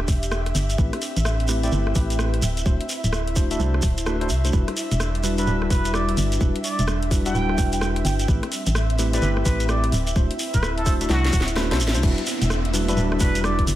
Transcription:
Already playing: D4 G4 E5
0.08 E1, kick, open hi-hat, shekere
0.23 closed hi-hat, shekere
0.32 cross-stick, shekere
0.46 cross-stick, closed hi-hat
0.55 G1, open hi-hat, shekere
0.70 closed hi-hat, shekere
0.78 A1 A3 C4 E4 G4 B4, kick, shekere
0.93 cross-stick, closed hi-hat
1.02 open hi-hat, shekere
1.10 B4
1.17 A1, closed hi-hat, shekere
1.25 cross-stick, shekere
1.40 closed hi-hat
1.45 A3 C4 E4 G4 B4 G5, cross-stick, open hi-hat, shekere
1.63 A3 C4 E4 G4 D5, closed hi-hat, shekere
1.72 G1 A3 C4 E4 G4 B4, shekere
1.87 cross-stick
1.95 A1 A3 C4 E4 G4 B4, kick, open hi-hat, shekere
2.10 closed hi-hat, shekere
2.19 cross-stick, shekere
2.34 cross-stick, closed hi-hat
2.42 D1 E4, open hi-hat, shekere
2.57 closed hi-hat, shekere
2.66 D1 A3 D4 E4 F#4 C5, kick, shekere
2.81 closed hi-hat
2.89 open hi-hat, shekere
3.04 D1, closed hi-hat, shekere
3.13 cross-stick, shekere
3.18 C5
3.27 closed hi-hat
3.36 A3 D4 E4 F#4 C5 E5, kick, open hi-hat, shekere
3.51 A3 D4 E4 F#4 E5, closed hi-hat, shekere
3.59 C2 A3 D4 E4 F#4 C5, shekere
3.74 cross-stick
3.82 D1, kick, open hi-hat, shekere
3.98 closed hi-hat, shekere
4.06 A3 D4 E4 F#4 B4, cross-stick, shekere
4.21 A3 D4 E4 F#4 C5, cross-stick, closed hi-hat
4.29 C2, open hi-hat, shekere
4.45 A3 D4 E4 F#4 C5, closed hi-hat, shekere
4.53 E1 G3 D4 E4 F#4 B4 E5, kick, shekere
4.66 G3, cross-stick, closed hi-hat
4.77 open hi-hat, shekere
4.91 E1, closed hi-hat, shekere
5.00 cross-stick, shekere
5.15 closed hi-hat
5.24 G3 D4 E4 F#4 B4, cross-stick, open hi-hat, shekere
5.38 G3 D4 E4 F#4 B4 E5, closed hi-hat, shekere
5.47 D1 G3 D4 E4 F#4 B4, shekere
5.62 cross-stick
5.70 E1 G3 D4 E4 F#4 B4, kick, open hi-hat, shekere
5.85 closed hi-hat, shekere
5.94 D5, cross-stick, shekere
6.09 cross-stick, closed hi-hat
6.17 G1, open hi-hat, shekere
6.32 closed hi-hat, shekere
6.41 E1 G3 D4 E4 F#4 B4, kick, shekere
6.56 closed hi-hat
6.64 D5, open hi-hat, shekere
6.79 E1, closed hi-hat, shekere
6.88 cross-stick, shekere
7.02 closed hi-hat
7.11 G3 D4 E4 F#4 B4, kick, open hi-hat, shekere
7.26 G3 D4 E4 F#4 E5 G5, closed hi-hat, shekere
7.35 D1 G3 D4 E4 F#4 B4, shekere
7.49 cross-stick
7.58 E1 G3 D4 E4 F#4 B4, kick, open hi-hat, shekere
7.72 G5, closed hi-hat, shekere
7.81 cross-stick, shekere
7.96 cross-stick, closed hi-hat
8.05 G1 G5, open hi-hat, shekere
8.20 G5, closed hi-hat, shekere
8.28 A1 A3 C4 E4 G4 B4, kick, shekere
8.43 cross-stick, closed hi-hat
8.52 open hi-hat, shekere
8.66 A1, closed hi-hat, shekere
8.75 B4, cross-stick, shekere
8.90 closed hi-hat
8.98 A3 C4 E4 G4 B4, open hi-hat, shekere
9.03 G5
9.13 A3 C4 E4 G4 B4 D5, closed hi-hat, shekere
9.22 G1 A3 C4 E4 G4 B4, shekere
9.37 cross-stick
9.45 A1 A3 C4 E4 G4 B4, kick, open hi-hat, shekere
9.60 closed hi-hat, shekere
9.69 D5, cross-stick, shekere
9.84 cross-stick, closed hi-hat
9.92 D1 E4, open hi-hat, shekere
10.07 closed hi-hat, shekere
10.16 D1 A3 D4 E4 F#4 C5, kick, shekere
10.31 E5, closed hi-hat
10.39 open hi-hat, shekere
10.52 D1 B4 C5, kick, closed hi-hat, shekere
10.63 cross-stick, shekere
10.78 A4, closed hi-hat
10.86 A3 D4 E4 F#4 C5, kick, cross-stick, open hi-hat, shekere
11.01 A3 D4 E4 F#4 E5, closed hi-hat, shekere
11.10 C2 A3 D4 E4 F#4 C5, snare, shekere
11.24 snare, closed hi-hat
11.33 D1, kick, open hi-hat, shekere
11.41 snare
11.47 closed hi-hat, shekere
11.56 A3 D4 E4 F#4 B4, cross-stick, snare, shekere
11.71 C2 A3 D4 E4 F#4 C5, snare, closed hi-hat
11.80 A1, open hi-hat, shekere
11.88 snare
11.94 C2 A3 D4 E4 F#4 C5, closed hi-hat, shekere
12.03 E1 G3 D4 E4 F#4 B4 E5, kick, crash, downlifter, shekere
12.18 closed hi-hat
12.26 open hi-hat, shekere
12.42 E1, closed hi-hat, shekere
12.50 cross-stick, shekere
12.65 G3, closed hi-hat
12.74 G3 D4 E4 F#4 B4, open hi-hat, shekere
12.88 G3 D4 E4 F#4 B4 E5, closed hi-hat, shekere
12.97 D1 G3 D4 E4 F#4 B4, shekere
13.12 cross-stick
13.20 E1 G3 D4 E4 F#4 B4, kick, open hi-hat, shekere
13.35 closed hi-hat, shekere
13.44 D5, cross-stick, shekere
13.59 kick, closed hi-hat
13.67 G1, open hi-hat, shekere

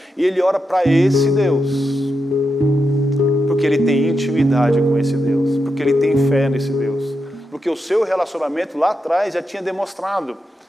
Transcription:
0.85 C#3 C#4
1.14 G#4
1.72 C#4
2.31 G#4
2.61 C#3 D#4
3.20 G#4
3.79 A#3
4.38 C#3 C#4
4.69 A#4
5.27 C#4
5.85 G#4
6.14 C#3 C#4
6.73 G#4
7.33 A#3

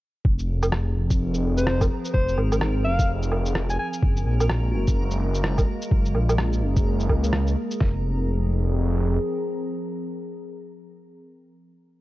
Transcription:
0.24 F1 F3 C4 G#4 A#4, kick
0.39 shaker
0.63 low woodblock, shaker
0.72 cross-stick
0.96 F1
1.10 kick, shaker
1.34 shaker
1.57 C5, shaker
1.67 cross-stick
1.81 kick, low woodblock, shaker
2.05 shaker
2.14 F1 C5, kick
2.28 shaker
2.37 G#1, low woodblock
2.52 low woodblock, shaker
2.61 cross-stick
2.84 F1 F5
2.99 kick, shaker
3.23 shaker
3.32 low woodblock
3.46 shaker
3.55 cross-stick
3.70 G#5, shaker
3.79 G#5
3.93 shaker
4.02 F#1 G#3 A#3 F#4, kick
4.17 shaker
4.26 A#1
4.40 low woodblock, shaker
4.50 cross-stick
4.73 F#1
4.87 kick, shaker
5.11 shaker
5.34 shaker
5.44 cross-stick
5.58 kick, low woodblock, shaker
5.82 shaker
5.91 F#1 G#4, kick
6.06 shaker
6.15 A#1, low woodblock
6.29 low woodblock, shaker
6.38 cross-stick
6.53 shaker
6.62 F#1
6.76 kick, shaker
7.00 shaker
7.09 C#2, kick, low woodblock
7.24 shaker
7.33 cross-stick
7.47 shaker
7.71 shaker
7.80 F1 F3 C4 G#4, kick, snare

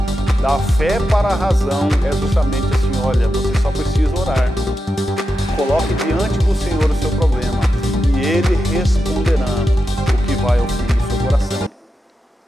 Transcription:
Already playing: G3 D4 G4 G5 F6
0.08 G1 G4, open hi-hat, tambourine
0.18 G1 G4, closed hi-hat, tambourine
0.28 G4, kick, clap, closed hi-hat, tambourine
0.38 G1 G4, closed hi-hat, tambourine
0.49 G1 C4, open hi-hat, tambourine
0.58 G1 C4 G5, closed hi-hat, tambourine
0.63 D6
0.69 G4, kick, closed hi-hat, tambourine
0.79 F1 G4, closed hi-hat, tambourine
0.89 F1 G4, open hi-hat, tambourine
1.00 F1 G4, closed hi-hat, tambourine
1.10 kick, clap, closed hi-hat, tambourine
1.20 A#1 G5, closed hi-hat, tambourine
1.30 A#1 G4, open hi-hat, tambourine
1.40 A#1 G4, closed hi-hat, tambourine
1.50 G4, kick, closed hi-hat, tambourine
1.60 G2 G4, closed hi-hat, tambourine
1.71 G2, open hi-hat, tambourine
1.81 G2 F4 G5, closed hi-hat, tambourine
1.91 G4, kick, clap, closed hi-hat, tambourine
2.02 G1 G4, closed hi-hat, tambourine
2.12 G1 D4 G4, open hi-hat, tambourine
2.21 F1 G4, open hi-hat, tambourine
2.32 kick, closed hi-hat, tambourine
2.42 G1 G5, closed hi-hat, tambourine
2.53 G1 G4, open hi-hat, tambourine
2.63 G1 G4, closed hi-hat, tambourine
2.73 G4, kick, clap, closed hi-hat, tambourine
2.83 G1 G4, closed hi-hat, tambourine
2.93 G1, open hi-hat, tambourine
3.03 G1 G5, closed hi-hat, tambourine
3.14 G4, kick, closed hi-hat, tambourine
3.23 G1 G4, closed hi-hat, tambourine
3.34 G1 G4, open hi-hat, tambourine
3.44 G1 G4, closed hi-hat, tambourine
3.55 kick, clap, closed hi-hat, tambourine
3.65 G1 G5, closed hi-hat, tambourine
3.75 G1 G4, open hi-hat, tambourine
3.85 G1 G4 G6, closed hi-hat, tambourine
3.96 G4, kick, closed hi-hat, tambourine
4.06 F1 G4, closed hi-hat, tambourine
4.16 F1, open hi-hat, tambourine
4.26 F1 G5, closed hi-hat, tambourine
4.36 G4, kick, clap, closed hi-hat, tambourine
4.46 A#1 G4, closed hi-hat, tambourine
4.57 A#1 G4, open hi-hat, tambourine
4.67 A#1 G4, closed hi-hat, tambourine
4.77 closed hi-hat, tambourine, noise sweep
4.87 G2 G5, closed hi-hat, tambourine
4.97 G2 G4, open hi-hat, tambourine
5.08 G2 G4, closed hi-hat, tambourine
5.18 G4, clap, closed hi-hat, tambourine
5.28 G1 G4, closed hi-hat, tambourine
5.38 G1, open hi-hat, tambourine
5.49 F1 G5, open hi-hat, tambourine
5.59 G4, closed hi-hat, tambourine
5.69 G1 G4, closed hi-hat, tambourine
5.79 A#1 G5, open hi-hat, tambourine, zap
5.89 A#1 G4, closed hi-hat, tambourine
6.00 G4, clap, closed hi-hat, tambourine
6.10 A#1 G4, closed hi-hat, tambourine
6.19 A#1 G#4, open hi-hat, tambourine
6.30 A#1 G4, closed hi-hat, tambourine
6.40 G3 G4 C6, kick, closed hi-hat, crash, tambourine
6.51 G1 G3 G4, closed hi-hat, tambourine
6.60 G1 G3 G4, open hi-hat, tambourine
6.71 G1 F4 G#5, closed hi-hat, tambourine
6.81 G3, kick, clap, closed hi-hat, tambourine
6.91 G1 G3 G5, closed hi-hat, tambourine
7.02 G1 C4 G4, open hi-hat, tambourine
7.12 G1 G3 C4 G4, closed hi-hat, tambourine
7.22 G3 G4, kick, closed hi-hat, tambourine
7.32 F1 G4 G#5, closed hi-hat, tambourine
7.42 F1 G3, open hi-hat, tambourine
7.52 F1 G3 G5, closed hi-hat, tambourine
7.63 G3 G4, kick, clap, closed hi-hat, tambourine
7.73 A#1 G4, closed hi-hat, tambourine
7.83 A#1 G3 G4, open hi-hat, tambourine
7.93 A#1 G3 G#5, closed hi-hat, tambourine
8.04 D5, kick, closed hi-hat, tambourine
8.14 G2 G4 G5, closed hi-hat, tambourine
8.23 G2 G4, open hi-hat, tambourine
8.34 G2 G3 G4 C5, closed hi-hat, tambourine
8.44 G4, kick, clap, closed hi-hat, tambourine
8.55 G1 G4 G#5, closed hi-hat, tambourine
8.65 G1 F3 D5, open hi-hat, tambourine
8.75 F1 G4 G5, open hi-hat, tambourine
8.85 G4, kick, closed hi-hat, tambourine
8.96 G1 G4 D5, closed hi-hat, tambourine
9.05 G1 G4, open hi-hat, tambourine
9.16 G1 G4 G#5, closed hi-hat, tambourine
9.26 G4, kick, clap, closed hi-hat, tambourine
9.36 G1 D5 G5, closed hi-hat, tambourine
9.47 G1 G4, open hi-hat, tambourine
9.57 G1 G4, closed hi-hat, tambourine
9.67 G4 D5, kick, closed hi-hat, tambourine
9.77 G1 G4 G#5, closed hi-hat, tambourine
9.87 G1 G4, open hi-hat, tambourine
9.98 G1 C5 G5, closed hi-hat, tambourine
10.08 G4, kick, clap, closed hi-hat, tambourine
10.18 G1 G4, closed hi-hat, tambourine
10.28 G1 G4 D5, open hi-hat, tambourine
10.38 G1 G4 G#5, closed hi-hat, tambourine
10.49 G4, kick, closed hi-hat, tambourine
10.59 F1 D5 G5, closed hi-hat, tambourine
10.69 F1 G4, open hi-hat, tambourine
10.79 F1 G4, closed hi-hat, tambourine
10.89 G4, kick, clap, closed hi-hat, tambourine
10.99 A#1 D5 G#5, closed hi-hat, tambourine
11.10 A#1 G4, open hi-hat, tambourine
11.19 A#1 G4 G5, closed hi-hat, tambourine
11.30 G4 C5, kick, closed hi-hat, tambourine
11.40 G2 D4 G4, closed hi-hat, tambourine
11.50 G2 D4 G4, open hi-hat, tambourine
11.61 G2 A#4 G#5, closed hi-hat, tambourine

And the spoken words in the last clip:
da fé para a razão, é justamente assim: olha, você só precisa orar. Coloque diante do Senhor o seu problema e Ele responderá o que vai ao fundo do seu coração.